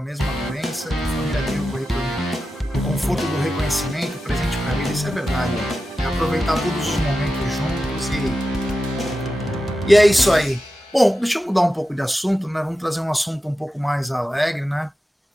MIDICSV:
0, 0, Header, 1, 7, 480
1, 0, Start_track
1, 0, Key_signature, 0, "major"
1, 0, Tempo, 422238
1, 234, Time_signature, 4, 2, 24, 8
1, 5515, Tempo, 426743
1, 14295, End_track
2, 0, Start_track
2, 0, Title_t, "Tonewheel organ"
2, 0, Program_c, 0, 16
2, 244, Note_on_c, 0, 67, 72
2, 246, Note_on_c, 0, 60, 70
2, 249, Note_on_c, 0, 64, 68
2, 255, Note_on_c, 0, 72, 71
2, 1018, Note_on_c, 0, 58, 71
2, 1020, Note_on_c, 0, 75, 68
2, 1021, Note_on_c, 0, 63, 70
2, 1021, Note_on_c, 0, 70, 73
2, 1026, Note_off_c, 0, 67, 0
2, 1027, Note_off_c, 0, 60, 0
2, 1028, Note_off_c, 0, 64, 0
2, 1032, Note_off_c, 0, 72, 0
2, 1497, Note_on_c, 0, 65, 65
2, 1498, Note_off_c, 0, 58, 0
2, 1499, Note_off_c, 0, 63, 0
2, 1499, Note_off_c, 0, 70, 0
2, 1499, Note_off_c, 0, 75, 0
2, 1499, Note_on_c, 0, 61, 65
2, 1507, Note_on_c, 0, 68, 64
2, 1510, Note_on_c, 0, 73, 69
2, 1601, Note_on_c, 0, 72, 71
2, 1606, Note_on_c, 0, 60, 68
2, 1606, Note_on_c, 0, 67, 71
2, 1609, Note_on_c, 0, 64, 73
2, 1611, Note_off_c, 0, 65, 0
2, 1612, Note_off_c, 0, 61, 0
2, 1616, Note_off_c, 0, 68, 0
2, 1617, Note_off_c, 0, 73, 0
2, 3561, Note_off_c, 0, 72, 0
2, 3563, Note_off_c, 0, 60, 0
2, 3563, Note_off_c, 0, 67, 0
2, 3565, Note_off_c, 0, 64, 0
2, 3580, Note_on_c, 0, 61, 68
2, 3583, Note_on_c, 0, 73, 64
2, 3586, Note_on_c, 0, 54, 70
2, 3590, Note_on_c, 0, 66, 72
2, 4060, Note_off_c, 0, 61, 0
2, 4061, Note_off_c, 0, 73, 0
2, 4063, Note_off_c, 0, 54, 0
2, 4064, Note_off_c, 0, 66, 0
2, 4065, Note_on_c, 0, 74, 69
2, 4068, Note_on_c, 0, 67, 65
2, 4075, Note_on_c, 0, 62, 72
2, 4076, Note_on_c, 0, 55, 69
2, 4858, Note_off_c, 0, 74, 0
2, 4860, Note_off_c, 0, 67, 0
2, 4863, Note_off_c, 0, 62, 0
2, 4864, Note_off_c, 0, 55, 0
2, 4871, Note_on_c, 0, 70, 65
2, 4874, Note_on_c, 0, 77, 74
2, 4877, Note_on_c, 0, 65, 78
2, 4879, Note_on_c, 0, 58, 74
2, 5347, Note_off_c, 0, 70, 0
2, 5348, Note_off_c, 0, 77, 0
2, 5350, Note_off_c, 0, 65, 0
2, 5350, Note_on_c, 0, 55, 77
2, 5350, Note_on_c, 0, 67, 74
2, 5351, Note_off_c, 0, 58, 0
2, 5355, Note_on_c, 0, 74, 74
2, 5357, Note_on_c, 0, 62, 79
2, 6773, Note_off_c, 0, 55, 0
2, 6773, Note_off_c, 0, 67, 0
2, 6776, Note_off_c, 0, 74, 0
2, 6776, Note_on_c, 0, 72, 73
2, 6777, Note_off_c, 0, 62, 0
2, 6782, Note_on_c, 0, 60, 68
2, 6783, Note_on_c, 0, 53, 67
2, 6789, Note_on_c, 0, 65, 66
2, 7248, Note_on_c, 0, 62, 71
2, 7257, Note_off_c, 0, 72, 0
2, 7260, Note_off_c, 0, 53, 0
2, 7260, Note_off_c, 0, 60, 0
2, 7260, Note_on_c, 0, 55, 70
2, 7261, Note_on_c, 0, 74, 71
2, 7264, Note_off_c, 0, 65, 0
2, 7265, Note_on_c, 0, 67, 73
2, 7894, Note_off_c, 0, 62, 0
2, 7901, Note_off_c, 0, 55, 0
2, 7901, Note_off_c, 0, 74, 0
2, 7903, Note_off_c, 0, 67, 0
2, 7917, Note_on_c, 0, 72, 71
2, 7925, Note_on_c, 0, 67, 68
2, 7927, Note_on_c, 0, 64, 74
2, 7931, Note_on_c, 0, 60, 75
2, 11421, Note_off_c, 0, 72, 0
2, 11424, Note_off_c, 0, 67, 0
2, 11425, Note_off_c, 0, 64, 0
2, 11428, Note_off_c, 0, 60, 0
2, 11516, Note_on_c, 0, 72, 69
2, 11522, Note_on_c, 0, 67, 63
2, 11523, Note_on_c, 0, 60, 58
2, 11528, Note_on_c, 0, 64, 62
2, 11698, Note_off_c, 0, 72, 0
2, 11701, Note_off_c, 0, 60, 0
2, 11701, Note_off_c, 0, 67, 0
2, 11704, Note_off_c, 0, 64, 0
2, 14295, End_track
3, 0, Start_track
3, 0, Title_t, "Distorted electric guitar"
3, 0, Program_c, 1, 30
3, 224, Note_on_c, 1, 48, 72
3, 227, Note_on_c, 1, 55, 91
3, 236, Note_on_c, 1, 60, 94
3, 536, Note_off_c, 1, 48, 0
3, 538, Note_off_c, 1, 55, 0
3, 542, Note_off_c, 1, 60, 0
3, 1038, Note_on_c, 1, 51, 81
3, 1039, Note_on_c, 1, 58, 83
3, 1046, Note_on_c, 1, 63, 89
3, 1503, Note_off_c, 1, 51, 0
3, 1503, Note_off_c, 1, 58, 0
3, 1507, Note_off_c, 1, 63, 0
3, 1516, Note_on_c, 1, 48, 99
3, 1517, Note_on_c, 1, 55, 98
3, 1525, Note_on_c, 1, 60, 93
3, 1648, Note_off_c, 1, 48, 0
3, 1657, Note_off_c, 1, 55, 0
3, 1662, Note_on_c, 1, 48, 69
3, 1670, Note_on_c, 1, 55, 78
3, 1674, Note_off_c, 1, 60, 0
3, 1919, Note_off_c, 1, 48, 0
3, 1923, Note_off_c, 1, 55, 0
3, 2165, Note_on_c, 1, 58, 80
3, 2165, Note_on_c, 1, 65, 91
3, 2168, Note_on_c, 1, 70, 90
3, 2464, Note_off_c, 1, 58, 0
3, 2464, Note_off_c, 1, 65, 0
3, 2465, Note_off_c, 1, 70, 0
3, 2473, Note_on_c, 1, 53, 75
3, 2479, Note_on_c, 1, 60, 96
3, 2482, Note_on_c, 1, 65, 98
3, 2627, Note_off_c, 1, 53, 0
3, 2630, Note_off_c, 1, 60, 0
3, 2631, Note_off_c, 1, 65, 0
3, 3119, Note_on_c, 1, 48, 56
3, 3123, Note_on_c, 1, 55, 69
3, 3367, Note_off_c, 1, 48, 0
3, 3369, Note_off_c, 1, 55, 0
3, 3446, Note_on_c, 1, 55, 73
3, 3450, Note_on_c, 1, 48, 72
3, 3566, Note_off_c, 1, 55, 0
3, 3568, Note_off_c, 1, 48, 0
3, 3615, Note_on_c, 1, 54, 90
3, 3620, Note_on_c, 1, 61, 101
3, 3628, Note_on_c, 1, 66, 102
3, 4077, Note_off_c, 1, 54, 0
3, 4080, Note_off_c, 1, 61, 0
3, 4083, Note_off_c, 1, 66, 0
3, 4083, Note_on_c, 1, 43, 89
3, 4086, Note_on_c, 1, 50, 97
3, 4087, Note_on_c, 1, 55, 106
3, 4384, Note_off_c, 1, 43, 0
3, 4386, Note_off_c, 1, 50, 0
3, 4386, Note_off_c, 1, 55, 0
3, 4885, Note_on_c, 1, 46, 89
3, 4899, Note_on_c, 1, 53, 96
3, 4902, Note_on_c, 1, 58, 91
3, 5349, Note_off_c, 1, 46, 0
3, 5356, Note_off_c, 1, 53, 0
3, 5356, Note_on_c, 1, 43, 88
3, 5358, Note_off_c, 1, 58, 0
3, 5363, Note_on_c, 1, 50, 104
3, 5372, Note_on_c, 1, 55, 105
3, 5512, Note_off_c, 1, 43, 0
3, 5516, Note_off_c, 1, 50, 0
3, 5520, Note_off_c, 1, 55, 0
3, 5532, Note_on_c, 1, 43, 64
3, 5533, Note_on_c, 1, 50, 70
3, 5775, Note_off_c, 1, 43, 0
3, 5776, Note_off_c, 1, 50, 0
3, 5983, Note_on_c, 1, 53, 82
3, 5993, Note_on_c, 1, 60, 88
3, 5999, Note_on_c, 1, 65, 93
3, 6295, Note_off_c, 1, 53, 0
3, 6299, Note_off_c, 1, 60, 0
3, 6303, Note_off_c, 1, 65, 0
3, 6309, Note_on_c, 1, 48, 74
3, 6311, Note_on_c, 1, 60, 94
3, 6312, Note_on_c, 1, 55, 90
3, 6466, Note_off_c, 1, 48, 0
3, 6467, Note_off_c, 1, 60, 0
3, 6468, Note_off_c, 1, 55, 0
3, 6791, Note_on_c, 1, 53, 82
3, 6799, Note_on_c, 1, 60, 90
3, 6802, Note_on_c, 1, 65, 104
3, 7259, Note_on_c, 1, 43, 96
3, 7260, Note_off_c, 1, 53, 0
3, 7264, Note_off_c, 1, 60, 0
3, 7265, Note_off_c, 1, 65, 0
3, 7266, Note_on_c, 1, 50, 103
3, 7269, Note_on_c, 1, 55, 92
3, 7418, Note_off_c, 1, 50, 0
3, 7421, Note_off_c, 1, 43, 0
3, 7426, Note_off_c, 1, 55, 0
3, 7432, Note_on_c, 1, 50, 76
3, 7442, Note_on_c, 1, 62, 102
3, 7443, Note_on_c, 1, 57, 82
3, 7739, Note_off_c, 1, 50, 0
3, 7744, Note_off_c, 1, 62, 0
3, 7745, Note_off_c, 1, 57, 0
3, 7761, Note_on_c, 1, 50, 83
3, 7762, Note_on_c, 1, 43, 84
3, 7769, Note_on_c, 1, 55, 101
3, 7906, Note_off_c, 1, 50, 0
3, 7910, Note_on_c, 1, 48, 92
3, 7913, Note_off_c, 1, 43, 0
3, 7917, Note_off_c, 1, 55, 0
3, 7936, Note_on_c, 1, 55, 94
3, 7958, Note_on_c, 1, 60, 101
3, 11511, Note_off_c, 1, 48, 0
3, 11515, Note_on_c, 1, 48, 93
3, 11538, Note_off_c, 1, 55, 0
3, 11543, Note_on_c, 1, 55, 94
3, 11559, Note_off_c, 1, 60, 0
3, 11563, Note_on_c, 1, 60, 100
3, 11699, Note_off_c, 1, 48, 0
3, 11713, Note_off_c, 1, 55, 0
3, 11723, Note_off_c, 1, 60, 0
3, 14295, End_track
4, 0, Start_track
4, 0, Title_t, "Picked electric bass"
4, 0, Program_c, 2, 34
4, 239, Note_on_c, 2, 36, 93
4, 531, Note_off_c, 2, 36, 0
4, 1031, Note_on_c, 2, 39, 94
4, 1475, Note_off_c, 2, 39, 0
4, 1516, Note_on_c, 2, 36, 82
4, 1663, Note_off_c, 2, 36, 0
4, 1687, Note_on_c, 2, 36, 72
4, 1974, Note_off_c, 2, 36, 0
4, 2158, Note_on_c, 2, 46, 90
4, 2448, Note_off_c, 2, 46, 0
4, 2467, Note_on_c, 2, 41, 104
4, 2618, Note_off_c, 2, 41, 0
4, 3122, Note_on_c, 2, 36, 79
4, 3410, Note_off_c, 2, 36, 0
4, 3445, Note_on_c, 2, 36, 79
4, 3587, Note_off_c, 2, 36, 0
4, 3600, Note_on_c, 2, 42, 88
4, 4041, Note_off_c, 2, 42, 0
4, 4087, Note_on_c, 2, 31, 85
4, 4374, Note_off_c, 2, 31, 0
4, 4880, Note_on_c, 2, 34, 94
4, 5323, Note_off_c, 2, 34, 0
4, 5358, Note_on_c, 2, 31, 96
4, 5507, Note_off_c, 2, 31, 0
4, 5526, Note_on_c, 2, 31, 79
4, 5814, Note_off_c, 2, 31, 0
4, 5997, Note_on_c, 2, 41, 100
4, 6289, Note_off_c, 2, 41, 0
4, 6324, Note_on_c, 2, 36, 105
4, 6468, Note_off_c, 2, 36, 0
4, 6794, Note_on_c, 2, 41, 88
4, 7237, Note_off_c, 2, 41, 0
4, 7274, Note_on_c, 2, 31, 91
4, 7422, Note_off_c, 2, 31, 0
4, 7440, Note_on_c, 2, 38, 87
4, 7731, Note_off_c, 2, 38, 0
4, 7764, Note_on_c, 2, 31, 97
4, 7903, Note_off_c, 2, 31, 0
4, 7910, Note_on_c, 2, 36, 88
4, 11407, Note_off_c, 2, 36, 0
4, 11523, Note_on_c, 2, 36, 102
4, 11691, Note_off_c, 2, 36, 0
4, 14295, End_track
5, 0, Start_track
5, 0, Title_t, "Muted distorted electric guitar strokes"
5, 552, Note_on_c, 9, 29, 56
5, 665, Note_off_c, 9, 29, 0
5, 1989, Note_on_c, 9, 29, 57
5, 2102, Note_off_c, 9, 29, 0
5, 4420, Note_on_c, 9, 29, 58
5, 4533, Note_off_c, 9, 29, 0
5, 5828, Note_on_c, 9, 29, 54
5, 5940, Note_off_c, 9, 29, 0
5, 14295, End_track
6, 0, Start_track
6, 0, Title_t, "Muted picked electric bass strokes"
6, 564, Note_on_c, 9, 29, 43
6, 678, Note_off_c, 9, 29, 0
6, 1996, Note_on_c, 9, 29, 42
6, 2110, Note_off_c, 9, 29, 0
6, 4399, Note_on_c, 9, 29, 46
6, 4513, Note_off_c, 9, 29, 0
6, 5849, Note_on_c, 9, 29, 40
6, 5962, Note_off_c, 9, 29, 0
6, 14295, End_track
7, 0, Start_track
7, 0, Title_t, "Drums"
7, 233, Note_on_c, 9, 46, 51
7, 236, Note_on_c, 9, 36, 105
7, 347, Note_off_c, 9, 46, 0
7, 350, Note_off_c, 9, 36, 0
7, 711, Note_on_c, 9, 46, 55
7, 723, Note_on_c, 9, 38, 111
7, 825, Note_off_c, 9, 46, 0
7, 837, Note_off_c, 9, 38, 0
7, 1032, Note_on_c, 9, 36, 81
7, 1146, Note_off_c, 9, 36, 0
7, 1194, Note_on_c, 9, 36, 75
7, 1196, Note_on_c, 9, 46, 53
7, 1308, Note_off_c, 9, 36, 0
7, 1310, Note_off_c, 9, 46, 0
7, 1514, Note_on_c, 9, 36, 90
7, 1628, Note_off_c, 9, 36, 0
7, 1670, Note_on_c, 9, 46, 61
7, 1682, Note_on_c, 9, 38, 105
7, 1783, Note_off_c, 9, 46, 0
7, 1796, Note_off_c, 9, 38, 0
7, 2154, Note_on_c, 9, 46, 48
7, 2158, Note_on_c, 9, 36, 101
7, 2267, Note_off_c, 9, 46, 0
7, 2272, Note_off_c, 9, 36, 0
7, 2639, Note_on_c, 9, 46, 53
7, 2651, Note_on_c, 9, 38, 105
7, 2752, Note_off_c, 9, 46, 0
7, 2765, Note_off_c, 9, 38, 0
7, 2960, Note_on_c, 9, 36, 80
7, 3074, Note_off_c, 9, 36, 0
7, 3123, Note_on_c, 9, 36, 75
7, 3131, Note_on_c, 9, 46, 51
7, 3237, Note_off_c, 9, 36, 0
7, 3244, Note_off_c, 9, 46, 0
7, 3441, Note_on_c, 9, 36, 89
7, 3554, Note_off_c, 9, 36, 0
7, 3605, Note_on_c, 9, 46, 56
7, 3618, Note_on_c, 9, 38, 117
7, 3719, Note_off_c, 9, 46, 0
7, 3731, Note_off_c, 9, 38, 0
7, 4087, Note_on_c, 9, 36, 109
7, 4095, Note_on_c, 9, 46, 49
7, 4201, Note_off_c, 9, 36, 0
7, 4208, Note_off_c, 9, 46, 0
7, 4416, Note_on_c, 9, 38, 33
7, 4530, Note_off_c, 9, 38, 0
7, 4563, Note_on_c, 9, 46, 60
7, 4575, Note_on_c, 9, 38, 107
7, 4676, Note_off_c, 9, 46, 0
7, 4689, Note_off_c, 9, 38, 0
7, 4878, Note_on_c, 9, 36, 80
7, 4992, Note_off_c, 9, 36, 0
7, 5039, Note_on_c, 9, 46, 56
7, 5042, Note_on_c, 9, 36, 85
7, 5152, Note_off_c, 9, 46, 0
7, 5155, Note_off_c, 9, 36, 0
7, 5357, Note_on_c, 9, 36, 84
7, 5471, Note_off_c, 9, 36, 0
7, 5505, Note_on_c, 9, 46, 60
7, 5518, Note_on_c, 9, 38, 109
7, 5618, Note_off_c, 9, 46, 0
7, 5630, Note_off_c, 9, 38, 0
7, 5984, Note_on_c, 9, 46, 52
7, 5994, Note_on_c, 9, 36, 96
7, 6096, Note_off_c, 9, 46, 0
7, 6107, Note_off_c, 9, 36, 0
7, 6165, Note_on_c, 9, 38, 36
7, 6277, Note_off_c, 9, 38, 0
7, 6318, Note_on_c, 9, 38, 34
7, 6430, Note_off_c, 9, 38, 0
7, 6466, Note_on_c, 9, 46, 55
7, 6478, Note_on_c, 9, 38, 101
7, 6579, Note_off_c, 9, 46, 0
7, 6591, Note_off_c, 9, 38, 0
7, 6790, Note_on_c, 9, 36, 87
7, 6903, Note_off_c, 9, 36, 0
7, 6948, Note_on_c, 9, 46, 51
7, 6952, Note_on_c, 9, 36, 70
7, 7061, Note_off_c, 9, 46, 0
7, 7064, Note_off_c, 9, 36, 0
7, 7270, Note_on_c, 9, 36, 93
7, 7383, Note_off_c, 9, 36, 0
7, 7430, Note_on_c, 9, 46, 57
7, 7442, Note_on_c, 9, 38, 105
7, 7542, Note_off_c, 9, 46, 0
7, 7555, Note_off_c, 9, 38, 0
7, 7774, Note_on_c, 9, 38, 58
7, 7848, Note_off_c, 9, 38, 0
7, 7848, Note_on_c, 9, 38, 82
7, 7905, Note_on_c, 9, 49, 70
7, 7913, Note_on_c, 9, 36, 90
7, 7961, Note_off_c, 9, 38, 0
7, 8018, Note_off_c, 9, 49, 0
7, 8025, Note_off_c, 9, 36, 0
7, 8231, Note_on_c, 9, 36, 67
7, 8234, Note_on_c, 9, 49, 42
7, 8316, Note_on_c, 9, 57, 50
7, 8344, Note_off_c, 9, 36, 0
7, 8346, Note_off_c, 9, 49, 0
7, 8395, Note_on_c, 9, 36, 58
7, 8397, Note_on_c, 9, 49, 43
7, 8429, Note_off_c, 9, 57, 0
7, 8508, Note_off_c, 9, 36, 0
7, 8510, Note_off_c, 9, 49, 0
7, 8563, Note_on_c, 9, 57, 44
7, 8675, Note_off_c, 9, 57, 0
7, 8711, Note_on_c, 9, 36, 58
7, 8711, Note_on_c, 9, 49, 45
7, 8795, Note_on_c, 9, 57, 44
7, 8823, Note_off_c, 9, 36, 0
7, 8824, Note_off_c, 9, 49, 0
7, 8873, Note_on_c, 9, 49, 43
7, 8875, Note_on_c, 9, 36, 60
7, 8907, Note_off_c, 9, 57, 0
7, 8986, Note_off_c, 9, 49, 0
7, 8987, Note_off_c, 9, 36, 0
7, 9037, Note_on_c, 9, 57, 51
7, 9149, Note_off_c, 9, 57, 0
7, 9192, Note_on_c, 9, 36, 65
7, 9192, Note_on_c, 9, 49, 52
7, 9277, Note_on_c, 9, 57, 43
7, 9305, Note_off_c, 9, 36, 0
7, 9305, Note_off_c, 9, 49, 0
7, 9355, Note_on_c, 9, 36, 65
7, 9362, Note_on_c, 9, 49, 52
7, 9389, Note_off_c, 9, 57, 0
7, 9467, Note_off_c, 9, 36, 0
7, 9474, Note_off_c, 9, 49, 0
7, 9513, Note_on_c, 9, 57, 51
7, 9625, Note_off_c, 9, 57, 0
7, 9671, Note_on_c, 9, 36, 59
7, 9672, Note_on_c, 9, 49, 51
7, 9749, Note_on_c, 9, 57, 49
7, 9784, Note_off_c, 9, 36, 0
7, 9784, Note_off_c, 9, 49, 0
7, 9835, Note_on_c, 9, 36, 61
7, 9835, Note_on_c, 9, 49, 50
7, 9862, Note_off_c, 9, 57, 0
7, 9947, Note_off_c, 9, 36, 0
7, 9947, Note_off_c, 9, 49, 0
7, 9997, Note_on_c, 9, 57, 54
7, 10110, Note_off_c, 9, 57, 0
7, 10166, Note_on_c, 9, 38, 91
7, 10246, Note_off_c, 9, 38, 0
7, 10246, Note_on_c, 9, 38, 94
7, 10316, Note_on_c, 9, 48, 93
7, 10359, Note_off_c, 9, 38, 0
7, 10429, Note_off_c, 9, 48, 0
7, 10471, Note_on_c, 9, 48, 96
7, 10584, Note_off_c, 9, 48, 0
7, 10635, Note_on_c, 9, 48, 80
7, 10712, Note_on_c, 9, 47, 95
7, 10748, Note_off_c, 9, 48, 0
7, 10786, Note_off_c, 9, 47, 0
7, 10786, Note_on_c, 9, 47, 94
7, 10898, Note_off_c, 9, 47, 0
7, 10945, Note_on_c, 9, 45, 102
7, 11058, Note_off_c, 9, 45, 0
7, 11100, Note_on_c, 9, 45, 100
7, 11182, Note_off_c, 9, 45, 0
7, 11182, Note_on_c, 9, 45, 85
7, 11265, Note_on_c, 9, 43, 98
7, 11295, Note_off_c, 9, 45, 0
7, 11378, Note_off_c, 9, 43, 0
7, 11415, Note_on_c, 9, 43, 103
7, 11512, Note_on_c, 9, 49, 116
7, 11522, Note_on_c, 9, 36, 113
7, 11525, Note_on_c, 9, 38, 98
7, 11528, Note_off_c, 9, 43, 0
7, 11625, Note_off_c, 9, 49, 0
7, 11634, Note_off_c, 9, 36, 0
7, 11637, Note_off_c, 9, 38, 0
7, 14295, End_track
0, 0, End_of_file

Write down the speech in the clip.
mesma doença, que a família tem o, o conforto do reconhecimento presente para a vida. Isso é verdade. É. é aproveitar todos os momentos juntos e. E é isso aí. Bom, deixa eu mudar um pouco de assunto, né? Vamos trazer um assunto um pouco mais alegre, né?